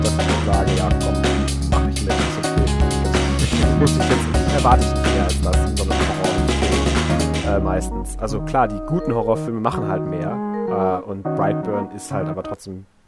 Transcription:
Already playing: D#2 D#3
0.04 closed hi-hat, tambourine
0.19 F#3 C#4 D#4 F#4, snare, tambourine
0.28 A#3, snare, clap, closed hi-hat, tambourine, high conga
0.53 C#4 D#4 F#4, kick, closed hi-hat, tambourine
0.66 C#2 C#3, snare, tambourine, high conga, low conga
0.77 D#3, closed hi-hat, tambourine
0.91 C#4 D#4 F#4, kick, tambourine
1.00 D#4, closed hi-hat, tambourine, high conga
1.15 tambourine
1.24 C#4 D#4 F#4, snare, clap, closed hi-hat, tambourine
1.38 high conga
1.48 closed hi-hat, tambourine
1.61 tambourine, low conga
1.72 D#3 C#4 D#4 F#4, kick, closed hi-hat, tambourine
1.85 high conga
1.96 closed hi-hat, tambourine
2.09 F#3 C#4 D#4 F#4, snare, tambourine
2.19 D#3, snare, clap, closed hi-hat, tambourine, high conga
2.43 D#3 C#4 D#4 F#4, closed hi-hat, tambourine
2.57 C#2, kick, tambourine, high conga, low conga
2.67 G#3, closed hi-hat, tambourine
2.80 C#4 D#4 F#4, kick, tambourine
2.91 closed hi-hat, tambourine, high conga
3.04 F#3, tambourine
3.15 C#4 D#4 F#4, snare, clap, closed hi-hat, tambourine
3.28 C#4, high conga
3.39 open hi-hat, tambourine, low conga
3.52 D#2, snare, tambourine
3.62 D#3 C#4 D#4 F#4, kick, closed hi-hat, tambourine
3.76 D#3, high conga
3.87 closed hi-hat, tambourine
4.00 F#3 C#4 D#4 F#4, snare, tambourine
4.10 A#3, snare, clap, closed hi-hat, tambourine, high conga
4.34 C#4 D#4 F#4, kick, closed hi-hat, tambourine
4.47 C#2 C#3, snare, tambourine, high conga, low conga
4.58 D#3, closed hi-hat, tambourine
4.71 C#4 D#4 F#4, kick, tambourine
4.81 D#4, closed hi-hat, tambourine, high conga
4.96 tambourine
5.05 C#4 D#4 F#4, snare, clap, closed hi-hat, tambourine
5.18 high conga
5.29 closed hi-hat, tambourine
5.42 tambourine, low conga
5.53 D#3 C#4 D#4 F#4, kick, closed hi-hat, tambourine
5.66 tambourine, high conga
5.77 closed hi-hat, tambourine
5.90 F#3 C#4 D#4 F#4, snare, tambourine
6.00 D#3, snare, clap, closed hi-hat, tambourine, high conga
6.14 tambourine
6.24 D#3 C#4 D#4 F#4, snare, closed hi-hat, tambourine
6.37 C#2, tambourine, high conga, low conga
6.48 G#3, snare, closed hi-hat, tambourine
6.62 C#4 D#4 F#4, snare, closed hi-hat, tambourine
6.72 C#4 D#4 G#4, snare, closed hi-hat, tambourine, high conga
6.85 D#3, snare, closed hi-hat, tambourine
6.96 D#2, snare, clap, closed hi-hat, tambourine
7.09 D#3 C#4 D#4 F4, tambourine, high conga
7.19 C#4 D#4 G#4, closed hi-hat, tambourine, low conga
7.34 snare, tambourine
7.43 D#3 C#4 D#4 F#4, sub drop
7.57 D#3
7.81 F#3
7.91 A#3
8.29 C#3
8.39 D#3
8.63 D#4
9.00 A#4
9.11 A#4
9.35 D#3
9.72 F#3 F#4
9.82 D#3 F#4
10.06 D#3
10.30 G#3
10.54 A#4
10.67 F#3 A#4
10.91 C#4
11.25 D#3 C#4 D#4 F#4
11.39 D#3
11.63 F#3
11.73 A#3
12.10 C#3
12.21 D#3
12.44 D#4

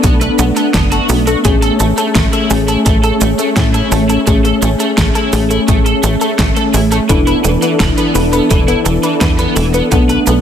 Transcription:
Already playing: A3 B3 D4 A4
0.04 B1 F#3 B3, kick, closed hi-hat, cabasa
0.21 A3 B4, closed hi-hat, cabasa
0.39 B1 B3 F#4, closed hi-hat, cabasa
0.56 B3 A4, closed hi-hat, cabasa
0.74 F#1 B3 A4, kick, snare, closed hi-hat, cabasa
0.92 F#4 A4, closed hi-hat, cabasa
1.09 B1 F#3 B3, open hi-hat, cabasa
1.27 A3 F#4, closed hi-hat, cabasa
1.45 A1 A3 C#4 G#4, kick, closed hi-hat, cabasa
1.62 A4, closed hi-hat, cabasa
1.80 A1 A3 A4, closed hi-hat, cabasa
1.98 A3 A4, closed hi-hat, cabasa
2.15 A1 G#3 A3, kick, snare, closed hi-hat, cabasa
2.33 A3 E4, closed hi-hat, cabasa
2.50 A1 A3 C#4 G#4, open hi-hat, cabasa
2.68 E4 A4, closed hi-hat, cabasa
2.86 A1 A3 A4, kick, closed hi-hat, cabasa
3.03 A4, closed hi-hat, cabasa
3.21 A1 G#3 A3, closed hi-hat, cabasa
3.39 A3, closed hi-hat, cabasa
3.56 A2 A3 G#4, kick, snare, closed hi-hat, cabasa
3.74 E4 A4, closed hi-hat, cabasa
3.92 A1 A3 A4, open hi-hat, cabasa
4.09 E4 A4, closed hi-hat, cabasa
4.27 A1 G#3 A3 C#4 G#4, kick, closed hi-hat, cabasa
4.45 A3 A4, closed hi-hat, cabasa
4.62 A1 A3 G#4, closed hi-hat, cabasa
4.80 A3 A4, closed hi-hat, cabasa
4.97 A1 A3 A4, kick, snare, closed hi-hat, cabasa
5.15 E4 A4, closed hi-hat, cabasa
5.33 A1 G#3 A3 C#4 G#4, open hi-hat, cabasa
5.50 A3 E4, closed hi-hat, cabasa
5.68 A1 A3 G#4, kick, closed hi-hat, cabasa
5.86 A4, closed hi-hat, cabasa
6.03 A1 A3 A4, closed hi-hat, cabasa
6.21 A3 A4, closed hi-hat, cabasa
6.38 A1 G#3 A3, kick, snare, closed hi-hat, cabasa
6.56 A3 A4, closed hi-hat, cabasa
6.74 A1 E4 G#4, open hi-hat, cabasa
6.92 A3 A4, closed hi-hat, cabasa
7.09 E1 E3 B3 D4 E4 A4 B4, kick, closed hi-hat, cabasa
7.27 E4 B4, closed hi-hat, cabasa
7.44 E1 E3 A3, closed hi-hat, cabasa
7.62 E3 B3, closed hi-hat, cabasa
7.80 E1 E3 A4, kick, snare, closed hi-hat, cabasa
7.98 B3 B4, closed hi-hat, cabasa
8.15 E1 E3 D4 E4 A4 B4, open hi-hat, cabasa
8.33 B3 B4, closed hi-hat, cabasa
8.50 E1 E3 A3, kick, closed hi-hat, cabasa
8.68 B3 E4, closed hi-hat, cabasa
8.86 E1 E3 A4, closed hi-hat, cabasa
9.03 E3 B4, closed hi-hat, cabasa
9.21 E2 E3 B4, kick, snare, closed hi-hat, cabasa
9.39 B3 B4, closed hi-hat, cabasa
9.56 E1 E3 A3, open hi-hat, cabasa
9.74 B3, closed hi-hat, cabasa
9.92 B1 A3 B3 D4 F#4 A4, kick, closed hi-hat, cabasa
10.09 A4 B4, closed hi-hat, cabasa
10.27 B1 B3 A4, closed hi-hat, cabasa

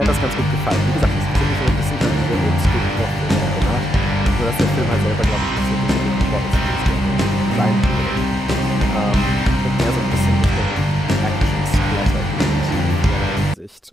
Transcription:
0.06 G1 G2 D3 G3 A#3 D4, kick, open hi-hat
0.38 G1 G2 D3 G3 A#3 D4, open hi-hat
0.70 G1 G2 D3 G3 A#3 D4, snare, open hi-hat
1.02 G1 G2 D3 G3 A#3 D4, kick, open hi-hat
1.34 G1 G2 D3 G3 A#3 D4, kick, open hi-hat
1.67 G1 G2 D3 G3 A#3 D4, kick, open hi-hat
1.99 D2 G2 D3 G3 A#3 D4, snare, open hi-hat
2.17 snare
2.32 F2 G2 D3 G3 A#3 D4, open hi-hat
2.65 G1 G2 D3 G3 A#3 D4, kick, open hi-hat
2.97 G1 G2 D3 G3 A#3 D4, open hi-hat
3.29 G1 G2 D3 G3 A#3 D4, snare, open hi-hat
3.61 G2 D3 G3 A#3 D4, kick, open hi-hat
3.94 G1 G2 D3 G3 A#3 D4, kick, open hi-hat
4.25 G2 D3 G3 A#3 D4, kick, open hi-hat
4.58 G1 G2 D3 G3 A#3 D4, snare, open hi-hat
4.91 G1 G2 D3 G3 A#3 D4, open hi-hat
5.23 C2 C3 G3 C4 D#4, kick, crash
5.55 C2 C3 G3 C4 D#4, open hi-hat
5.88 C2 C3 G3 C4 D#4, snare, open hi-hat
6.21 C2 C3 G3 C4 D#4, kick, open hi-hat
6.53 C2 C3 G3 C4 D#4, kick, open hi-hat
6.86 C2 C3 G3 C4 D#4, kick, open hi-hat
7.18 G1 C3 G3 C4 D#4, snare, open hi-hat
7.51 A#2 C3 G3 C4 D#4, open hi-hat
7.83 C2 C3 G3 C4 D#4, kick, open hi-hat
8.15 C2 C3 G3 C4 D#4, open hi-hat
8.48 C2 C3 G3 C4 D#4, snare, open hi-hat
8.81 C3 G3 C4 D#4, kick, open hi-hat
9.14 C2 C3 G3 C4 D#4, kick, open hi-hat
9.45 C3 G3 C4 D#4, kick, open hi-hat
9.79 C2 C3 G3 C4 D#4, snare, open hi-hat
10.11 F1 C3 G3 C4 D#4, open hi-hat
10.43 G1 G2 D3 G3 A#3 D4, kick, crash
10.76 G1 G2 D3 G3 A#3 D4, open hi-hat
11.08 G1 G2 D3 G3 A#3 D4, snare, open hi-hat
11.40 G1 G2 D3 G3 A#3 D4, kick, open hi-hat
11.73 G1 G2 D3 G3 A#3 D4, kick, open hi-hat
12.05 G1 G2 D3 G3 A#3 D4, kick, open hi-hat
12.37 D2 G2 D3 G3 A#3 D4, snare, open hi-hat
12.70 F2 G2 D3 G3 A#3 D4, open hi-hat
13.02 G1 G2 D3 G3 A#3 D4, kick, open hi-hat
13.35 G1 G2 D3 G3 A#3 D4, open hi-hat

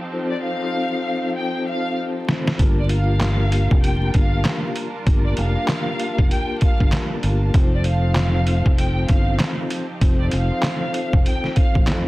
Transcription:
Already playing: F3 C4 D#4 G4 A5
0.12 C4 D#4 F4 A4 C5
0.30 D5
0.42 F5
0.62 C4 D#4 F4 A4 C5
0.74 C4 D#4 F4 A4 C5
1.37 G5
1.68 F5
2.27 C4 D#4 F4 A4 C5, snare
2.47 snare
2.58 G1 G3 A#3 D4 F4 G4 A#4 A5, kick, closed hi-hat
2.78 D5
2.89 F5, closed hi-hat
3.07 A#3 D4 F4 G4 A#4
3.21 snare, clap, closed hi-hat
3.50 A#3 D4 F4 G4 A#4, closed hi-hat
3.71 F1, kick
3.83 G5, closed hi-hat
4.14 G1 F5, kick, closed hi-hat
4.45 snare, clap, closed hi-hat
4.76 closed hi-hat
5.06 G1 A#3 D4 F4 G4 A#4, kick, closed hi-hat
5.24 D5
5.37 F1 F5, closed hi-hat
5.55 A#3 D4 F4 G4 A#4
5.68 A#3 D4 F4 G4 A#4, snare, clap, closed hi-hat
5.99 closed hi-hat
6.18 F1, kick
6.31 G5, closed hi-hat
6.61 F5, kick, closed hi-hat
6.80 G1, kick
6.92 snare, clap, closed hi-hat
7.23 G1 A#3 D4 F4 G4 A#4, closed hi-hat
7.54 F1 F3 C4 D#4 F4 G4 A4 C5, kick, closed hi-hat
7.75 D5
7.84 F5, closed hi-hat
8.02 C4 D#4 F4 A4 C5
8.15 snare, clap, closed hi-hat
8.46 C4 D#4 F4 A4 C5, closed hi-hat
8.66 F1, kick
8.78 G5, closed hi-hat
9.08 G1 F5, kick, closed hi-hat
9.39 snare, clap, closed hi-hat
9.70 closed hi-hat
10.01 F1 C4 D#4 F4 A4 C5, kick, closed hi-hat
10.19 D5
10.31 F1 F5, closed hi-hat
10.52 C4 D#4 F4 A4 C5
10.63 C4 D#4 F4 A4 C5, snare, clap, closed hi-hat
10.94 closed hi-hat
11.13 F1, kick
11.26 G5, closed hi-hat
11.44 snare
11.56 F5, kick, closed hi-hat
11.75 A1, kick
11.87 F2, snare, clap, closed hi-hat

